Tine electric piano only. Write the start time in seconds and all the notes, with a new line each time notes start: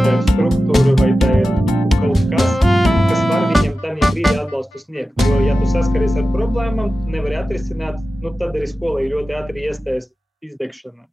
Already playing: A#2 F3 G3 A3 D4
0.39 A#2 F3 G3 A3 C4
0.97 A#2 F3 G3 A3 C4
1.21 A#2 F3 G3 A3 D4
1.46 D5
1.69 G5
2.03 A#2 F3 G3 A3 C4
2.62 A#2 F3 G3 A3 C4
2.84 A#2 F3 G3 A3 C4
3.55 F3 G3 A#3
4.01 F3 G3 A#3
4.25 F3 G3 A#3
5.17 A#2 F3 G3 A3
5.21 C4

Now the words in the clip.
tā ir struktūra, vai tā ir nu, kaut kas, kas var viņam tajā brīdī atbalstu sniegt. Jo, ja tu saskaries ar problēmām, tu nevari atrisināt, nu, tad arī skolai ļoti ātri iestājas izdegšana.